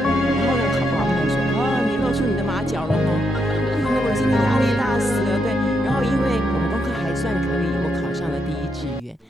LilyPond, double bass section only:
\new Staff \with { instrumentName = "Double bass section" } { \clef bass \time 3/4 \key des \lydian \tempo 4 = 60 f,,4 f,,4 f,,4 | aes,,4 aes,,4 aes,,4 | des,4 des,4 des,4 | }